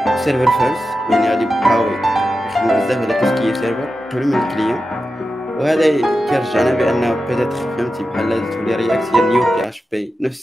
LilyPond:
<<
  \new Staff \with { instrumentName = "Upright piano" } { \time 3/4 \key c \major \tempo 4 = 113 << { a''8. b''16 a''4 f''8. g''16 | b''8. a''16 g''8. f''16 e''8. d''16 | c''2 bes''4 | \key b \major r4. dis''8 gis''8 fis''8 |
dis''8 cis''4 r4. | r4. e''8 b''16. b''32 ais''8 | } \\ { c''4. r4. | d''4. r4. | e'2 r4 | r4. dis'8 gis'8 fis'8 |
<dis' fis' ais'>8 <cis' ais'>4 r4. | r4. e'8 b'8 ais'8 | } >> }
  \new Staff \with { instrumentName = "Upright piano" } { \clef bass \time 3/4 \key c \major <f,, f,>2 <a c' f'>4 | <g,, g,>2 <b d' g'>4 | <c, c>2 <fis,, fis,>4 | \key b \major <b,, b,>8 fis8 ais8 fis8 ais4 |
<fis,, fis,>8 cis8 ais8 cis8 ais4 | <g,, g,>8 e8 fis8 g8 fis4 | }
>>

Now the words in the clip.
server first يعني غادي يبقاو يخدموا بزاف على tout ce qui est server قبل من ال client. وهذا كيرجعنا بانه peut-être فهمتي بحال غادي تولي React هي ال new PHP نفس ال